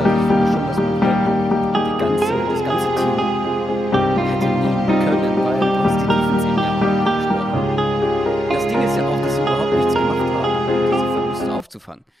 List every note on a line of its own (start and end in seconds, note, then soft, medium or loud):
0.00 1.71 D#2 medium
0.00 1.71 A#2 medium
0.00 1.95 A#2 medium
0.00 0.05 G3 medium
0.00 1.95 G3 medium
0.00 0.05 A#3 medium
0.00 1.96 C#4 medium
0.00 0.06 D#4 medium
0.00 2.00 F4 medium
0.00 0.05 G4 medium
0.00 1.46 G4 medium
0.00 1.95 G4 medium
0.00 2.01 A#4 medium
0.05 0.24 G3 medium
0.05 0.24 A#3 medium
0.05 0.24 D#4 medium
0.05 0.24 G4 loud
0.30 0.49 G3 medium
0.30 0.49 A#3 medium
0.30 0.49 D#4 medium
0.30 0.49 G4 medium
0.54 0.73 G3 medium
0.54 0.73 A#3 medium
0.54 0.73 D#4 medium
0.54 0.73 G4 medium
0.77 0.97 G3 medium
0.77 0.97 A#3 medium
0.77 0.97 D#4 medium
0.77 0.97 G4 medium
1.02 1.21 G3 loud
1.02 1.21 A#3 medium
1.02 1.21 D#4 medium
1.02 1.21 G4 loud
1.26 1.45 G3 medium
1.26 1.45 A#3 medium
1.26 1.45 D#4 medium
1.26 1.45 G4 medium
1.51 1.70 G3 medium
1.51 1.70 A#3 medium
1.51 1.70 D#4 medium
1.51 1.70 G4 medium
1.75 1.94 G3 medium
1.75 1.94 A#3 medium
1.75 1.94 D#4 medium
1.75 1.94 G4 medium
1.75 2.22 G#4 medium
1.98 3.88 F2 medium
1.98 5.81 C3 medium
1.98 3.89 C3 medium
1.98 3.90 G#3 medium
1.98 2.18 G#3 medium
1.98 2.18 C4 medium
1.98 3.90 F4 medium
1.98 2.18 F4 medium
1.98 3.90 G#4 medium
1.98 2.18 G#4 medium
2.22 2.42 G#3 medium
2.22 2.42 C4 medium
2.22 2.42 F4 medium
2.22 2.42 G#4 medium
2.22 2.70 A#4 medium
2.48 2.66 G#3 medium
2.48 2.66 C4 medium
2.48 2.66 F4 medium
2.48 2.67 G#4 medium
2.70 2.91 G#3 medium
2.70 2.91 C4 medium
2.70 2.91 F4 medium
2.70 2.91 G4 medium
2.70 3.16 G#4 medium
2.96 3.15 G#3 medium
2.96 3.15 C4 medium
2.96 3.15 F4 medium
2.96 3.15 G4 medium
3.18 3.39 G#3 medium
3.18 3.39 C4 medium
3.18 3.39 F4 medium
3.18 3.64 G#4 medium
3.18 3.39 G#4 medium
3.44 3.63 G#3 medium
3.44 3.63 C4 medium
3.44 3.63 F4 medium
3.44 3.63 G#4 medium
3.68 3.87 G#3 medium
3.68 3.87 C4 medium
3.68 3.87 F4 medium
3.68 3.87 G#4 medium
3.91 5.81 C2 medium
3.91 5.81 G2 medium
3.91 7.50 G3 medium
3.91 4.11 G3 medium
3.91 4.11 C4 medium
3.91 7.50 D#4 medium
3.91 4.11 D#4 medium
3.91 5.83 G4 medium
3.91 4.11 G4 medium
3.91 4.16 G4 medium
4.16 4.35 G3 medium
4.16 4.35 C4 medium
4.16 4.35 D#4 medium
4.16 4.35 F4 medium
4.16 4.41 F4 medium
4.41 4.60 G3 medium
4.41 4.59 C4 medium
4.41 4.60 D#4 medium
4.41 4.89 F4 medium
4.41 4.60 G4 medium
4.64 4.83 G3 medium
4.64 4.83 C4 medium
4.64 4.84 D#4 medium
4.64 4.83 G4 medium
4.88 5.07 G3 medium
4.88 5.07 C4 medium
4.88 5.07 D#4 medium
4.88 5.64 D#4 medium
4.88 5.07 F4 medium
5.12 5.31 G3 medium
5.12 5.31 C4 medium
5.12 5.31 D#4 medium
5.12 5.31 G4 medium
5.37 5.56 G3 medium
5.37 5.56 C4 medium
5.37 5.56 D#4 medium
5.37 5.56 G4 medium
5.61 5.80 G3 medium
5.61 5.80 C4 medium
5.61 5.80 D#4 medium
5.61 5.80 G4 medium
5.61 6.10 G4 medium
5.84 7.50 D#2 medium
5.84 7.52 A#2 medium
5.84 7.50 A#2 medium
5.84 6.04 G3 medium
5.84 6.04 A#3 medium
5.84 6.04 D#4 medium
5.84 6.04 G4 medium
5.84 7.52 G4 medium
6.08 6.28 G3 medium
6.08 6.28 A#3 medium
6.08 6.28 D#4 medium
6.08 6.28 G4 medium
6.08 6.57 A#4 loud
6.33 6.52 G3 medium
6.33 6.52 A#3 medium
6.33 6.52 D#4 medium
6.33 6.52 G4 medium
6.57 6.76 G3 medium
6.57 6.76 A#3 medium
6.57 6.76 D#4 medium
6.57 6.76 G4 medium
6.57 7.03 G4 medium
6.81 7.00 G3 medium
6.81 7.00 A#3 medium
6.81 7.00 D#4 medium
6.81 7.01 G4 loud
7.06 7.25 G3 medium
7.06 7.25 A#3 medium
7.06 7.25 D#4 medium
7.06 7.25 G4 medium
7.06 7.78 G4 medium
7.30 7.49 G3 medium
7.30 7.49 A#3 medium
7.30 7.49 D#4 medium
7.30 7.49 A#4 medium
7.53 9.43 C#2 medium
7.53 9.43 G#2 medium
7.53 9.69 C#3 medium
7.53 7.93 G#3 medium
7.53 11.60 G#3 medium
7.53 7.93 C#4 medium
7.53 7.93 F4 medium
7.53 9.69 F4 medium
7.53 7.93 G#4 medium
7.53 11.60 G#4 medium
7.78 8.23 G#4 medium
8.02 8.21 G#3 medium
8.02 8.21 C#4 medium
8.02 8.21 F4 medium
8.02 8.21 G4 medium
8.25 8.45 G#3 medium
8.25 8.45 C#4 medium
8.25 8.45 F4 medium
8.25 8.45 A#4 medium
8.51 8.70 G#3 medium
8.51 8.70 C#4 medium
8.51 9.50 F4 medium
8.51 8.69 F4 medium
8.51 8.70 G#4 medium
8.74 8.93 G#3 medium
8.74 8.93 C#4 medium
8.74 8.93 F4 medium
8.74 8.93 A#4 medium
8.98 9.17 G#3 medium
8.98 9.17 C#4 medium
8.98 9.18 F4 medium
8.98 9.18 G#4 medium
9.23 9.42 G#3 medium
9.23 9.42 C#4 medium
9.23 9.42 F4 medium
9.23 9.42 G#4 medium
9.47 9.66 G#3 medium
9.47 9.66 C#4 medium
9.47 9.66 F4 medium
9.47 9.95 G#4 medium
9.47 9.66 G#4 medium
9.71 11.60 F2 medium
9.71 11.60 C3 medium
9.71 9.90 G#3 medium
9.71 9.90 C4 medium
9.71 11.60 F4 medium
9.71 9.90 F4 medium
9.71 9.90 G#4 medium
9.95 10.14 G#3 medium
9.95 10.14 C4 medium
9.95 10.14 F4 medium
9.95 10.14 A#4 medium
9.95 10.41 A#4 loud
10.19 10.38 G#3 medium
10.19 10.38 C4 medium
10.19 10.38 F4 medium
10.19 10.38 G4 medium
10.44 10.63 G#3 medium
10.44 10.63 C4 medium
10.44 10.63 F4 medium
10.44 10.63 G#4 medium
10.44 10.91 G#4 medium
10.68 10.87 G#3 medium
10.68 10.87 C4 medium
10.68 10.87 F4 medium
10.68 10.87 G#4 loud
10.92 11.11 G#3 medium
10.92 11.11 C4 medium
10.92 11.11 F4 medium
10.92 11.11 G#4 medium
10.92 11.37 G#4 medium
11.15 11.35 G#3 medium
11.15 11.35 C4 medium
11.15 11.35 F4 medium
11.15 11.35 G#4 medium
11.40 11.59 G#3 medium
11.40 11.59 C4 medium
11.40 11.59 F4 medium
11.40 11.59 G#4 medium